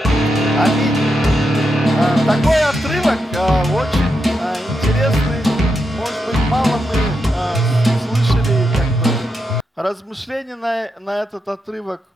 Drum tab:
CC |x-x-x-x-x-x-----|x---------------|----------------|----------------|
RD |----------------|--x-x-x-x-x-x-x-|x-x-x-x-x-x-x-x-|x-x-x-x-x-x-x-x-|
SD |----o-----o-oooo|----o-------o---|----o------oo---|----o-------o---|
BD |o-------o-------|o------o--o-----|o-o--o----o---o-|o------o--o-----|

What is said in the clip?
Аминь. А, такой отрывок а, очень а, интересный может быть, мало мы слышали как бы размышления на этот отрывок.